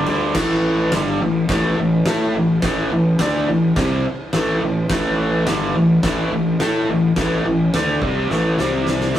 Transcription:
0.06 fingered electric bass D2, overdriven electric guitar G2 D3 G3, ride
0.35 fingered electric bass A1, overdriven electric guitar A2 E3 A3, kick, snare, crash
0.92 fingered electric bass G1, overdriven electric guitar G2 D3 G3, snare, crash
1.21 fingered electric bass A1, overdriven electric guitar A2 E3
1.49 fingered electric bass A1, overdriven electric guitar A2 E3 A3, kick, snare, crash
1.78 fingered electric bass A1, overdriven electric guitar A2 E3
2.05 fingered electric bass A2, overdriven electric guitar A3 E4 A4, snare, crash
2.36 fingered electric bass A1, overdriven electric guitar A2 E3
2.62 fingered electric bass A1, overdriven electric guitar A2 E3 A3, kick, snare, crash
2.92 fingered electric bass A1, overdriven electric guitar A2 E3
3.19 fingered electric bass D2, overdriven electric guitar D3 A3 D4, snare, crash
3.48 fingered electric bass A1, overdriven electric guitar A2 E3
3.76 fingered electric bass C2, overdriven electric guitar C3 G3 C4, kick, snare, crash
4.33 fingered electric bass A1, overdriven electric guitar A2 E3 A3, snare, crash
4.62 fingered electric bass A1, overdriven electric guitar A2 E3
4.89 fingered electric bass A1, overdriven electric guitar A2 E3 A3, kick, snare, crash
5.47 fingered electric bass G1, overdriven electric guitar G2 D3 G3, snare, crash
5.75 fingered electric bass A1, overdriven electric guitar A2 E3
6.03 fingered electric bass A1, overdriven electric guitar A2 E3 A3, kick, snare, crash
6.32 fingered electric bass A1, overdriven electric guitar A2 E3
6.60 fingered electric bass A2, overdriven electric guitar A3 E4 A4, snare, crash
6.89 fingered electric bass A1, overdriven electric guitar A2 E3
7.16 fingered electric bass A1, overdriven electric guitar A2 E3 A3, kick, snare, crash
7.46 fingered electric bass A1, overdriven electric guitar A2 E3
7.74 fingered electric bass D2, overdriven electric guitar D3 A3 D4, snare, crash
8.01 fingered electric bass C2, overdriven electric guitar C3 G3 C4, kick
8.30 fingered electric bass A1, overdriven electric guitar A2 E3 A3, snare
8.59 fingered electric bass C2, overdriven electric guitar C3 G3 C4, snare
8.87 snare
9.01 snare
9.15 overdriven electric guitar D3, snare

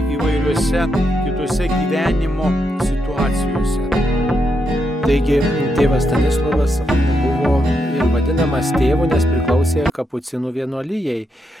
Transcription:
Already playing: fm bass B1, steel-string acoustic guitar A3 C4 E4
0.19 fm bass A1, steel-string acoustic guitar A2 E3 A3 C4 E4
0.56 fm bass E1
0.93 fm bass F#1, steel-string acoustic guitar F#3 G#3 C#4 F#4
1.50 fm bass E1
1.68 steel-string acoustic guitar F#3 G#3 C#4 F#4
2.05 fm bass F#1, steel-string acoustic guitar G#3 C#4 F#4
2.42 steel-string acoustic guitar F#3 G#3 C#4 F#4
2.80 fm bass E1, steel-string acoustic guitar G#3 C#4 F#4
3.18 fm bass F#1, steel-string acoustic guitar F#3 G#3 C#4 F#4
3.55 fm bass E1
3.92 fm bass E1, steel-string acoustic guitar E2 B2 D#3 G#3 B3 G#4
4.29 fm bass E1
4.66 steel-string acoustic guitar D#3 G#3 B3 G#4
5.03 fm bass G#1, steel-string acoustic guitar D#3 G#3 B3 G#4
5.40 steel-string acoustic guitar E2 B2 D#3 G#3 B3 G#4
5.78 fm bass E1
6.14 fm bass B1, steel-string acoustic guitar D#3 G#3 B3 G#4
6.52 fm bass B1
6.89 fm bass C#2, steel-string acoustic guitar C#3 E3 G#3 B3 E4
7.45 fm bass C#2
7.64 steel-string acoustic guitar E3 G#3 B3 E4
8.00 fm bass C#2, steel-string acoustic guitar G#3 B3 E4
8.37 steel-string acoustic guitar C#3 E3 G#3 B3 E4
8.74 fm bass B1
9.11 fm bass D#2, steel-string acoustic guitar G#3 B3 E4
9.48 fm bass E2
9.85 fm bass A1, steel-string acoustic guitar A2 E3 A3 C4 E4

